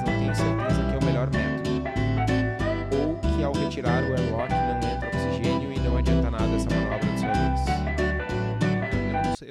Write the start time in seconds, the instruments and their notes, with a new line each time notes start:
0.06 upright bass A1, steel-string acoustic guitar E3 G3 C#4 E4 A4, electric slide guitar G4 E5
0.28 electric slide guitar D4 B4
0.37 steel-string acoustic guitar E3 G3 C#4 E4 A4, electric slide guitar E4 C#5
0.58 electric slide guitar G4 E5
0.69 upright bass B1, steel-string acoustic guitar E3 G3 C#4 E4 A4
1.01 upright bass C#2, steel-string acoustic guitar E3 G3 C#4 E4 A4
1.32 upright bass D2, steel-string acoustic guitar D3 A3 C4 F#4 A4, electric slide guitar F#4 D5
1.65 steel-string acoustic guitar D3 A3 C4 F#4 A4
1.85 electric slide guitar G4 E5
1.96 upright bass A1, steel-string acoustic guitar D3 A3 C4 F#4 A4
2.17 electric slide guitar A4 F#5
2.27 steel-string acoustic guitar D3 A3 C4 F#4 A4, electric slide guitar F#4 D5
2.59 upright bass G1, steel-string acoustic guitar G3 B3 E4 G4, electric slide guitar G4 E5
2.92 steel-string acoustic guitar G3 B3 E4 G4
3.23 upright bass D2, steel-string acoustic guitar G3 B3 E4 G4
3.54 steel-string acoustic guitar G3 B3 E4 G4
3.86 upright bass E1, steel-string acoustic guitar E3 B3 D4 G4, electric slide guitar G4 D5
4.17 steel-string acoustic guitar E3 B3 D4 G4
4.39 electric slide guitar G4 E5
4.49 upright bass B1, steel-string acoustic guitar E3 B3 D4 G4, electric slide guitar B4 G5
4.82 steel-string acoustic guitar E3 B3 D4 G4
5.02 electric slide guitar G4 D5
5.12 upright bass E1, steel-string acoustic guitar E3 G3 C4 E4 B4
5.44 steel-string acoustic guitar E3 G3 C4 E4 B4
5.75 upright bass C2, steel-string acoustic guitar E3 G3 C4 E4 B4
6.06 steel-string acoustic guitar E3 G3 C4 E4 B4
6.38 upright bass A1, steel-string acoustic guitar E3 G3 C4 E4 A4
6.69 steel-string acoustic guitar E3 G3 C4 E4 A4, electric slide guitar G4 D5
6.92 electric slide guitar G4 E5
7.02 upright bass B1, steel-string acoustic guitar E3 G3 C4 E4 A4
7.23 electric slide guitar B4 G5
7.34 upright bass C2, steel-string acoustic guitar E3 G3 C4 E4 A4
7.66 upright bass D2, steel-string acoustic guitar D3 F#3 A3 D4 F#4, electric slide guitar A4 F#5
7.87 electric slide guitar G4 E5
7.98 steel-string acoustic guitar D3 F#3 A3 D4 F#4, electric slide guitar F#4 D5
8.19 electric slide guitar D4 B4
8.29 upright bass A1, steel-string acoustic guitar D3 F#3 A3 D4 F#4
8.61 steel-string acoustic guitar D3 F#3 A3 D4 F#4, electric slide guitar F#4 D5
8.82 electric slide guitar G4 E5
8.92 upright bass G1, steel-string acoustic guitar G3 B3 E4 G4
9.14 electric slide guitar B4 G5
9.24 steel-string acoustic guitar G3 B3 E4 G4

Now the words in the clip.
não tenho certeza que é o melhor método. Ou que ao retirar o airlock não entra oxigênio e não adianta nada essa manobra do CO2. Eu, eu, não sei,